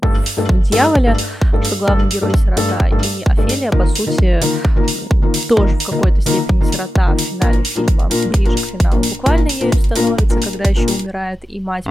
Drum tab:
HH |--o---o---o---o-|--o---o---o---o-|--o---o---o---o-|--o---o---o---o-|
BD |o---o---o---o---|o---o---o---o---|o---o---o---o---|o---o---o---o---|

HH |xxoxxxoxxxoxxxox|xxoxxxoxxxoxxxox|
BD |o---o---o---o---|o---o---o---o---|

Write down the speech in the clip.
в «Дьяволе», что главный герой сирота, и Офелия, по сути, тоже в какой-то степени сирота в финале фильма, ближе к финалу. Буквально ею становится, когда еще умирает и мать mm.